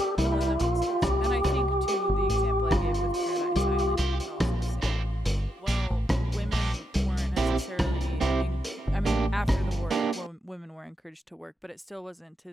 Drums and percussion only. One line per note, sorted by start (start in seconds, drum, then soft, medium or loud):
0.18 closed hi-hat medium
0.41 closed hi-hat medium
0.59 closed hi-hat medium
0.82 closed hi-hat soft
1.02 kick loud
1.02 cross-stick loud
1.02 closed hi-hat medium
1.24 closed hi-hat medium
1.44 cross-stick medium
1.44 closed hi-hat medium
1.88 closed hi-hat medium
2.30 closed hi-hat medium
2.71 kick loud
2.71 cross-stick loud
2.71 closed hi-hat medium
2.94 closed hi-hat medium
3.14 open hi-hat medium
3.36 closed hi-hat medium
3.56 closed hi-hat medium
3.78 closed hi-hat soft
3.97 closed hi-hat medium
4.20 closed hi-hat medium
4.40 kick loud
4.40 cross-stick loud
4.40 closed hi-hat medium
4.62 closed hi-hat medium
4.82 cross-stick medium
4.82 closed hi-hat medium
5.25 closed hi-hat medium
5.68 closed hi-hat medium
6.09 kick loud
6.09 cross-stick loud
6.09 closed hi-hat medium
6.32 closed hi-hat medium
6.52 open hi-hat medium
6.74 closed hi-hat medium
6.94 closed hi-hat medium
7.17 closed hi-hat medium
7.36 closed hi-hat medium
7.58 closed hi-hat medium
7.79 kick loud
7.79 cross-stick loud
7.79 closed hi-hat medium
8.01 closed hi-hat soft
8.21 closed hi-hat medium
8.64 closed hi-hat medium
9.06 closed hi-hat medium
9.48 kick loud
9.48 cross-stick loud
9.48 closed hi-hat medium
9.71 closed hi-hat medium
9.91 closed hi-hat medium
10.13 closed hi-hat medium